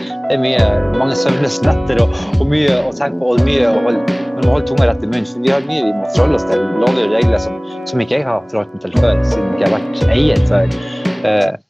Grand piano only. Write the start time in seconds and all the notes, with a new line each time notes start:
Already playing: B2 B3 C#4 D4 C#5
0.10 F#5
0.24 E5
0.45 D5
0.56 F#3 C#4 E4
0.61 B4
0.91 F#3 C#4 E4
0.96 B4
1.13 F#3 C#4 E4
1.18 B4
3.35 B2 B3 D4
3.40 C#5
3.70 B2 B3 D4
3.75 C#5
3.90 B2 C#4 D4
3.95 C#5
5.69 F#5
5.82 E5
6.03 D5
6.14 F#3 C#4 E4
6.19 B4
6.49 F#3 C#4 E4
6.54 B4
6.71 F#3 C#4 E4
6.76 B4
8.93 B2 B3 D4
8.98 C#5
9.28 B2 B3 D4
9.33 C#5
9.48 B2 C#4 D4
9.53 C#5
11.26 F#5
11.40 E5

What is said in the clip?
Det er mye, mange søvnløse netter og, og, mye å tenke på. og mye å holde men må holde tunga rett i munnen. for Vi har mye vi må forholde oss til, lover og regler som, som ikke jeg har forholdt meg til før, siden jeg ikke har vært eier før. Uh,